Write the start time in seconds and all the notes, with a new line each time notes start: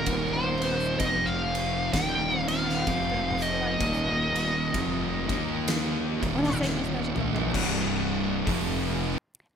Already playing: D#3 A#3 F4 A#4
0.06 D#1 D#2 A#2 D#3, kick, ride
0.33 C5
0.62 ride
1.00 F1 F2 C3 F3 C4 G4 D#5, kick, ride
1.26 F5
1.55 ride
1.93 D#1 D#2 A#2 D#3 A#3 F4 G5, kick, snare, ride
2.48 F5, ride
2.69 snare
2.87 F1 F2 C3 F3 C4 G4, kick, ride
3.42 D#5, ride
3.80 D#1 D#2 A#2 D#3 A#3 F4, kick, ride
4.36 ride
4.74 F1 F2 C3 F3, kick, ride
5.29 D#2 D#3 A#3 D#4, kick, ride
5.68 G#3, snare, ride
6.22 D#1 D#2 A#2 D#3, kick, ride
6.44 snare
6.62 snare
7.15 A#1 A#2 F3 A#3, mid tom
7.36 floor tom
7.54 C1 C2 G2 C3, kick, crash
8.47 F1 F2 C3 F3, kick, open hi-hat